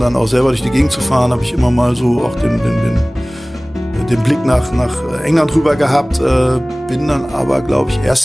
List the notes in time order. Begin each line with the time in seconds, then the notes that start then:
Already playing: G3 C#4
0.01 A1 A2, kick, snare
0.20 snare
0.40 cross-stick, snare
0.60 G3 A#3 C#4 A4, kick, snare
0.79 E2 E3 C#5, kick, snare
0.99 E2 G3 A#3 C#4 A#4, cross-stick, snare
1.18 snare
1.38 A1, kick, snare
1.58 D2 D3 F#3 C#4 E4, kick, cross-stick, snare
1.77 snare
1.97 F#4, snare
2.17 F#3 C#4 E4 C#5, kick, snare
2.36 A1 A2 D5, kick, cross-stick, snare
2.56 A1 C#5, snare
2.76 F#3 C#4 E4, snare
2.95 D2, kick, cross-stick, snare
3.15 D2 D3 F#3 C#4 E4, kick, snare
3.35 snare
3.54 cross-stick, snare
3.74 F#3 C#4 E4, kick, snare
3.93 A1 A2 F#4, kick, snare
4.12 A1 E4, cross-stick, snare
4.33 F#3 C#4 E4, snare
4.52 D2 F#4, kick, snare
4.72 D2 D3 F#3 C#4 E4, kick, cross-stick, snare
4.92 B4, snare
5.12 snare
5.31 F#3 C#4 E4 A4, kick, snare
5.51 A1 A2, kick, cross-stick, snare
5.70 A1 F#3 C#4 E4 F#4, snare
5.91 E4, snare
6.10 D2 A#3 C4 F4, kick, cross-stick, snare
6.30 D2 D3, kick, snare
6.50 snare
6.69 cross-stick, snare
6.89 A#3 C4, kick, snare
7.08 A#1 D3, kick, snare
7.29 A#1 A#3 C4 F4, cross-stick, snare
7.48 snare
7.68 G#1 F#4, kick, snare
7.88 G1 G3 B3 F#4 A4, kick, cross-stick, snare
8.08 B4, snare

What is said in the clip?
dann auch selber durch die Gegend zu fahren, habe ich immer mal so auch den, den, den, äh, den Blick nach, nach England rüber gehabt, äh, bin dann aber, glaube ich, erst